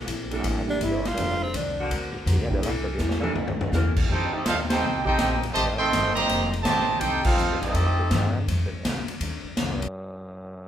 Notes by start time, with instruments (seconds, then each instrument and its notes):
0.07 upright bass A#1, steel-string acoustic guitar C3 A#3 E4 A4, kick, hi-hat pedal, ride
0.31 saxophone section E3 A#3 D4 A4, grand piano G3 A#3 D4 E4 A4, ride
0.44 upright bass A1, steel-string acoustic guitar C3 A#3 E4 A4, kick, ride
0.66 grand piano G3 A#3 D4 E4 G4, tenor saxophone D4
0.81 upright bass G1, steel-string acoustic guitar C3 A#3 E4 A4, tenor saxophone E4, kick, hi-hat pedal, ride
1.05 tenor saxophone F4, snare, ride
1.16 upright bass F1, steel-string acoustic guitar F2 D#3 A3 D4, grand piano G3 C4 D4 D#4 A4, kick, ride
1.43 tenor saxophone C4
1.53 upright bass C2, steel-string acoustic guitar F2 D#3 A3 D4, tenor saxophone D4, kick, hi-hat pedal, ride
1.80 saxophone section D3 A#3 C4 F#4
1.89 upright bass D2, steel-string acoustic guitar D3 C4 F#4 A#4, kick, ride
2.25 upright bass F2, steel-string acoustic guitar D3 C4 F#4 A#4, kick, hi-hat pedal, ride
2.38 upright bass D2
2.48 upright bass C2, grand piano G3 A#3 D4 E4 G4, kick
2.63 upright bass C2, steel-string acoustic guitar C3 A#3 E4 A4, saxophone section E3 A#3 D4 A4, kick, ride
2.99 upright bass E2, steel-string acoustic guitar C3 A#3 E4 A4, snare, hi-hat pedal
3.11 snare
3.20 saxophone section E3 A#3 D4 A4, grand piano G3 A#3 D4 E4
3.24 grand piano A4, high tom
3.35 upright bass D2, steel-string acoustic guitar C3 A#3 E4 A4, floor tom
3.48 floor tom
3.61 floor tom
3.72 upright bass E2, steel-string acoustic guitar C3 A#3 E4 A4, saxophone section E3 A#3 D4 A#4, snare, hi-hat pedal
3.97 kick, crash
4.08 steel-string acoustic guitar F2 D#3 A3 D4, upright bass F2, trombone section C4 D#4 G4, trumpet section A4 G5, kick
4.12 trumpet section D#4 C5
4.32 trombone section A3 C4 D#4, trumpet section C4 G4 A4 D#5, muted upright bass stroke
4.45 upright bass D#2, steel-string acoustic guitar F2 D#3 A3 D4, trombone section A3 C4 F4, trumpet section D#4 A4 C5 F5, kick, snare, hi-hat pedal, ride
4.69 trombone section C4 D#4 G4, trumpet section D#4 A4 C5 G5, snare, ride
4.81 upright bass C2, steel-string acoustic guitar F2 D#3 A3 D4
5.04 trombone section C4 D#4 G4, trumpet section D#4 A4 C5 G5, kick
5.18 upright bass A#1, steel-string acoustic guitar F2 D#3 A3 D4, snare, hi-hat pedal, ride
5.43 ride
5.53 upright bass A1, steel-string acoustic guitar F2 D#3 A3, trombone section C3 D#3 A3, trumpet section G4 C5 D#5 A5, kick, ride
5.58 steel-string acoustic guitar D4
5.77 trombone section D#3 A3 C4, trumpet section A4 D#5 G5 C6
5.91 upright bass G1, steel-string acoustic guitar F2 D#3 A3 D4, kick, snare, hi-hat pedal, ride
6.14 trombone section C3 D#3 A#3, trumpet section G4 C5 D#5 A#5, ride
6.27 upright bass F1, steel-string acoustic guitar F2 D#3 A3 D4, kick, ride
6.53 ride
6.63 upright bass A1, steel-string acoustic guitar F2 D#3 A3, trombone section C3 D#3 A3, trumpet section G4 C5 D#5 A5, kick, snare, hi-hat pedal, ride
6.67 steel-string acoustic guitar D4
7.00 upright bass C2, steel-string acoustic guitar F2 D#3 A3 D4, trombone section C4 D#4 G4, trumpet section D#4 A4 C5 G5, kick, ride
7.24 trombone section A3 C4 F4, trumpet section D#4 A4 C5 F5, kick, crash
7.37 upright bass D#2, steel-string acoustic guitar F2 D#3 A3 D4, hi-hat pedal
7.49 upright bass C2
7.60 upright bass A1, trombone section A3 C4 D#4, trumpet section C4 G4 A4 D#5, ride
7.74 upright bass F2, steel-string acoustic guitar F2 D#3 A3 D4, kick, ride
8.10 steel-string acoustic guitar F2 D#3 A3 D4, upright bass G2, kick, snare, hi-hat pedal, ride
8.47 upright bass F2, steel-string acoustic guitar F2 D#3 A3 D4, kick, ride
8.71 muted upright bass stroke
8.83 upright bass C2, steel-string acoustic guitar F2 D#3 A3 D4, kick, snare, hi-hat pedal, ride
9.08 ride
9.20 upright bass D#2, steel-string acoustic guitar F2 D#3 A3 D4, kick, ride
9.44 muted upright bass stroke
9.56 upright bass C2, steel-string acoustic guitar F2 D#3 A3 D4, kick, snare, hi-hat pedal, ride
9.82 ride